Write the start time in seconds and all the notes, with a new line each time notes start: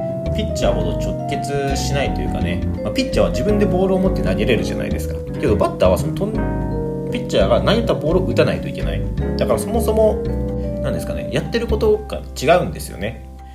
Already playing: B2 C#3 F#3 B3 E4 E5
0.26 D#2
0.49 D#5
0.60 G#1 C3 F3 A#3
0.64 D4
0.71 D#4
1.19 F5
1.55 muted fretless electric bass stroke
1.68 C2 C3 F3 A#3 F#5
1.72 C4
2.04 F1 F#3 A3 C4
2.08 D#4
2.41 F2
2.62 F2
2.77 C5
3.12 F1
3.33 D#5
3.47 A#1 D#3 G#3 C#4 C#5
3.51 F#4
3.85 C5, muted fretless electric bass stroke
4.03 G#1 D#3 G#3 C#4
4.08 F#4
4.55 A#1 D#3 G#3 C#4
4.59 G#4
4.91 D#2 B4
5.26 C#3 F#3 B3, muted fretless electric bass stroke
5.31 D4
5.37 D#4
5.48 E2
5.63 muted fretless electric bass stroke
5.85 D#2
5.99 D#3
6.33 G#1 C#3 F#3 A#3
6.38 D#4
6.42 B3
6.71 A#4
7.07 B4
7.26 muted fretless electric bass stroke
7.40 B1 C#3 F#3 A#3 C#5
7.45 F#4
7.50 B3
8.11 G#1 C#3 F#3
8.15 B3 C#4
8.31 G#2
8.82 G#1 B4
9.17 C#2 D3 G#3 B3 G#4
9.22 F3 D4
9.54 muted fretless electric bass stroke
9.74 D2
9.93 A#4
10.25 B1 F3 G#3 B3 B4
10.29 D4
10.64 D5
11.69 C#2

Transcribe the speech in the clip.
ピッチャーほど直結しないというかね、まピッチャーは自分でボールを持って投げれるじゃないですか。けどバッターはそのピッチャーが投げたボールを打たないといけない。だからそもそも何ですかねやってることが違うんですよね。